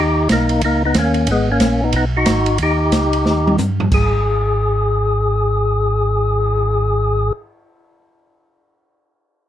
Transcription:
Already playing: D#2
0.00 D#4 G4
0.29 B1 A#3 D#4, kick, snare, hi-hat pedal, ride
0.49 ride
0.61 C#2 D#4, kick, ride
0.66 A#3
0.85 B3 D#4
0.94 D#2 C#4, kick, snare, hi-hat pedal, ride
0.99 A#3
1.14 ride
1.27 G#1, kick, ride
1.31 G#3 B3
1.52 A#3 C#4
1.60 A#1, kick, snare, hi-hat pedal, ride
1.84 B3 D#4
1.92 B1 B3 D#4, kick, ride
2.17 D#4 F#4
2.26 G#1, kick, snare, hi-hat pedal, ride
2.46 ride
2.58 D#2, kick, ride
2.63 D#4 G4
2.92 C#2, kick, snare, hi-hat pedal, ride
3.13 ride
3.25 D#2, snare
3.48 high tom
3.58 G2, hi-hat pedal, high tom
3.80 floor tom
3.91 G#1 G#4, kick, crash
4.12 cymbal swell

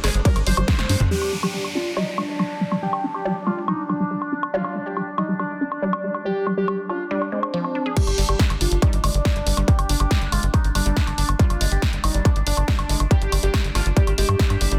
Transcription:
Already playing: D4
0.04 G1 G#3 C4 G#4, snare, open hi-hat, high woodblock
0.14 G1 C4, closed hi-hat
0.25 G3 A#4, kick, closed hi-hat, ride
0.36 G#1, closed hi-hat, high woodblock
0.47 G1 G3 C5, open hi-hat
0.57 G1 G3, closed hi-hat, high woodblock
0.68 G3, kick, snare, closed hi-hat, high tom, ride
0.79 G1, snare, closed hi-hat, high woodblock
0.89 G2 D4, open hi-hat
1.00 G1, closed hi-hat, mid tom
1.11 G3 D4 G4, crash, downlifter
1.22 high woodblock
1.32 G3
1.43 G3 G4, high woodblock
1.54 G3
1.64 high woodblock
1.75 D4 F4
1.97 G3 D#4, high woodblock
2.18 G#3 D4, high woodblock
2.39 G3, high woodblock
2.61 G3
2.72 G3, high woodblock
2.82 G3 G4
2.93 high woodblock
3.04 D4
3.14 G4, high woodblock
3.25 G3
3.47 G#3 F4, high woodblock
3.68 G3 D#4, high woodblock
3.89 G3 D4, high woodblock
4.00 G3
4.11 G3
4.22 high woodblock
4.32 D4
4.43 high woodblock
4.54 G3 F4
4.64 high woodblock
4.75 G#3
4.86 G4
4.97 G3, high woodblock
5.18 G3 D#4, high woodblock
5.29 G3
5.39 G3 D4, high woodblock
5.61 D4
5.72 high woodblock
5.82 G3
5.93 high woodblock
6.04 G#3
6.14 high woodblock
6.25 G3 G4
6.47 G3, high woodblock
6.57 G3 G4
6.68 G3, high woodblock
6.89 D4 F4, high woodblock
7.11 G3 D4
7.22 high woodblock
7.32 G#3 C4
7.43 high woodblock
7.54 F3
7.64 high woodblock
7.75 D4
7.86 G#4
7.97 G3 D4 G4, kick, closed hi-hat, crash
8.07 G1, closed hi-hat, high woodblock
8.18 G1 G3, open hi-hat
8.29 G1 G3 G4, closed hi-hat, high woodblock
8.39 G3, kick, snare, closed hi-hat
8.50 G1, closed hi-hat, high woodblock
8.61 G1 D4 F4, open hi-hat
8.72 G1, closed hi-hat
8.82 G3 D#4, kick, closed hi-hat, high woodblock
8.93 G#1, closed hi-hat
9.04 G1 G#3 D4, open hi-hat, high woodblock
9.14 G1, closed hi-hat
9.25 G3, kick, snare, closed hi-hat, high woodblock
9.36 G1, closed hi-hat
9.47 G1 G3, open hi-hat
9.57 G1 G3, closed hi-hat, high woodblock
9.68 G3 G4, kick, closed hi-hat
9.79 G1, closed hi-hat, high woodblock
9.89 G1 D4, open hi-hat
10.00 G1 G4, closed hi-hat, high woodblock
10.11 G3, kick, snare, closed hi-hat
10.22 G1, closed hi-hat
10.32 G1 G#3 F4, open hi-hat, high woodblock
10.43 G1, closed hi-hat
10.54 G3 D#4, kick, closed hi-hat, high woodblock
10.64 G#1, closed hi-hat
10.75 G1 G3 D4, open hi-hat, high woodblock
10.86 G1 G3, closed hi-hat
10.97 G3, kick, snare, closed hi-hat
11.07 G1, closed hi-hat, high woodblock
11.18 G1 D4, open hi-hat
11.29 G1, closed hi-hat, high woodblock
11.39 G3 F4, kick, closed hi-hat
11.50 G1, closed hi-hat, high woodblock
11.61 G1 G#3, open hi-hat
11.72 G1 G4, closed hi-hat
11.82 G3, kick, snare, closed hi-hat, high woodblock
11.93 G1, closed hi-hat
12.04 G1 G3 D#4, open hi-hat, high woodblock
12.14 G1 G3, closed hi-hat
12.25 G3 D4, kick, closed hi-hat, high woodblock
12.36 G#1, closed hi-hat
12.47 G1 D4, open hi-hat
12.57 G1, closed hi-hat, high woodblock
12.68 G3, kick, snare, closed hi-hat
12.79 G1, closed hi-hat, high woodblock
12.89 G1 G#3, open hi-hat
13.00 G1, closed hi-hat, high woodblock
13.11 G3 G4, kick, closed hi-hat
13.22 G1, closed hi-hat
13.32 G1 G3, open hi-hat, high woodblock
13.43 G1 G3 G4, closed hi-hat
13.54 G3, kick, snare, closed hi-hat, high woodblock
13.64 G1, closed hi-hat
13.75 G1 D4 F4, snare, open hi-hat, high woodblock
13.86 G1, closed hi-hat
13.97 G3 G4, kick, closed hi-hat
14.07 G#1, closed hi-hat, high woodblock
14.18 G1 G#3 G4, open hi-hat
14.29 G2, closed hi-hat, high woodblock
14.39 G3, kick, snare, closed hi-hat
14.50 G2, closed hi-hat, high woodblock
14.61 G1 G3, open hi-hat
14.72 G1 G3, closed hi-hat

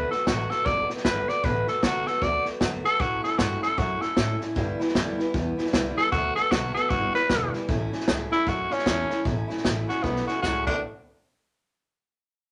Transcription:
Already playing: D2 D3 F#3 A3 B3 B4
0.11 A3 B3 F#4 A4, muted upright bass stroke, snare
0.27 A1 D3 F#3 A3 B3 F#4, kick, snare, hi-hat pedal
0.50 A3 B3 F#4 A4, muted upright bass stroke, snare
0.66 F#1 F#3 A3 B3 F#4 D5, kick, snare
0.89 A3 B3 F#4, muted upright bass stroke, snare
0.97 snare
1.05 G1 D3 F#3 A3 B3 F#4 B4, kick, snare, hi-hat pedal
1.28 A3 B3 F#4 D5, muted upright bass stroke, snare
1.44 A1 D3 F#3 A3 B3 F#4 B4, kick, snare
1.67 A3 B3 F#4 A4, snare
1.82 C2 D3 F#3 A3 B3 F#4, kick, snare, hi-hat pedal
2.06 A3 B3 F#4 A4, snare
2.22 D2 F#3 A3 B3 F#4 D5, kick, snare
2.45 A3 B3 F#4, muted upright bass stroke, snare
2.60 F#2 D3 F#3 A3 B3 F#4, kick, snare, hi-hat pedal
2.84 A3 B3 F#4 A4, muted upright bass stroke, snare
2.99 A2 F#3 A3 C#4 E4 F#4, kick, snare
3.23 A3 C#4 E4 A4, muted upright bass stroke, snare
3.38 G2 A2 F#3 A3 C#4 E4 F#4, kick, snare, hi-hat pedal
3.61 A3 C#4 E4 A4, snare
3.77 F#2 F#3 A3 C#4 E4 F#4, kick, snare
4.01 A3 C#4 E4 A4, snare
4.17 A2 F#3 A3 C#4 E4, kick, snare, hi-hat pedal
4.40 A3 C#4 E4, snare
4.55 G2 D3 E3 G3 B3 E4, kick, snare
4.79 E3 G3 B3 E4, muted upright bass stroke, snare
4.88 snare
4.94 F#2 G2 D3 E3 G3 B3 E4, kick, snare, hi-hat pedal
5.18 E3 G3 B3 E4, snare
5.34 E2 E3 G3 B3 E4, kick, snare
5.58 E3 G3 B3 E4, snare
5.66 snare
5.73 C2 G2 D3 E3 G3 B3 E4, kick, snare, hi-hat pedal
5.97 E3 G3 B3 E4 A4, muted upright bass stroke, snare
6.12 D2 D3 F#3 A3 B3 F#4, kick, snare
6.36 A3 B3 F#4 A4, muted upright bass stroke, snare
6.51 B1 D3 F#3 A3 B3 F#4, kick, snare, hi-hat pedal
6.74 A3 B3 F#4 A4, muted upright bass stroke, snare
6.90 G1 E3 G3 B3 E4 F#4, kick, snare
7.14 E3 G3 B3 E4 B4, muted upright bass stroke, snare
7.29 E1 G2 D3 E3 G3 B3 E4, kick, snare, hi-hat pedal
7.53 E3 G3 B3 E4, muted upright bass stroke, snare
7.68 A1 A2 F#3 A3 C#4 E4, kick, snare
7.92 A3 C#4 E4, snare
8.00 snare
8.07 C#2 A2 F#3 A3 C#4 E4, kick, snare, hi-hat pedal
8.31 A3 C#4 E4, snare
8.46 F#2 F#3 A3 C#4 E4 F#4, kick, snare
8.70 A3 C#4 E4, snare
8.78 snare
8.86 E2 A2 F#3 A3 C#4 E4, kick, snare, hi-hat pedal
9.09 A3 C#4 E4, snare
9.25 A1 A2 F#3 A3 C#4 E4, kick, snare
9.48 A3 C#4 E4, snare
9.57 snare
9.64 A1 A2 F#3 A3 C#4 E4, kick, snare, hi-hat pedal
9.87 A3 C#4 E4 F#4, muted upright bass stroke, snare
10.03 B1 F#3 A3 B3 C#4 E4, kick, snare
10.16 snare
10.27 A3 C#4 E4 F#4, muted upright bass stroke, snare
10.42 C#2 A2 F#3 A3 C#4 E4 F#4, kick, snare, hi-hat pedal
10.66 D2 D3 A3 B3 D4 F#4, kick, crash

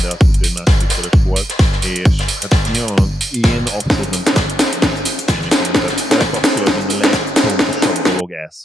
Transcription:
0.11 closed hi-hat
0.21 kick, tambourine
0.34 closed hi-hat
0.44 open hi-hat, tambourine
0.57 closed hi-hat
0.67 kick, snare, tambourine
0.80 closed hi-hat
0.89 snare, open hi-hat, tambourine
1.03 closed hi-hat
1.13 kick, tambourine
1.36 open hi-hat, tambourine
1.49 snare, closed hi-hat
1.59 kick, snare, tambourine
1.72 snare
1.82 open hi-hat, tambourine
1.96 closed hi-hat
2.05 kick, tambourine
2.19 snare, closed hi-hat
2.28 open hi-hat, tambourine
2.42 closed hi-hat
2.51 kick, snare, tambourine
2.65 snare, closed hi-hat
2.74 open hi-hat, tambourine
2.88 closed hi-hat
2.98 kick, tambourine
3.21 open hi-hat, tambourine
3.34 closed hi-hat
3.44 kick, snare, tambourine
3.66 open hi-hat, tambourine
3.80 closed hi-hat
3.90 kick, snare, tambourine, shaker
4.03 closed hi-hat, shaker
4.13 open hi-hat, tambourine, shaker
4.26 snare, closed hi-hat, shaker
4.36 kick, snare, tambourine, shaker
4.50 closed hi-hat, shaker
4.59 snare, open hi-hat, tambourine, shaker
4.73 closed hi-hat, shaker
4.82 kick, snare, tambourine, shaker
4.96 shaker
5.05 open hi-hat, tambourine, shaker
5.19 closed hi-hat, shaker
5.28 kick, snare, tambourine, shaker
5.42 snare, shaker
5.51 snare, open hi-hat, tambourine, shaker
5.65 closed hi-hat, shaker
5.75 kick, snare, tambourine, shaker
5.88 snare, closed hi-hat, shaker
5.98 open hi-hat, tambourine, shaker
6.11 snare, closed hi-hat, shaker
6.20 kick, snare, tambourine, shaker
6.34 snare, closed hi-hat, shaker
6.43 snare, open hi-hat, tambourine, shaker
6.57 closed hi-hat, shaker
6.66 kick, snare, tambourine, shaker
6.81 shaker
6.90 open hi-hat, tambourine, shaker
7.04 snare, closed hi-hat, shaker
7.13 kick, snare, tambourine, shaker
7.27 shaker
7.36 snare, open hi-hat, tambourine, shaker
7.50 closed hi-hat, shaker
7.59 kick, snare, tambourine, shaker
7.73 closed hi-hat, shaker
7.82 snare, open hi-hat, tambourine, shaker
7.96 closed hi-hat, shaker
8.05 kick, snare, tambourine, shaker

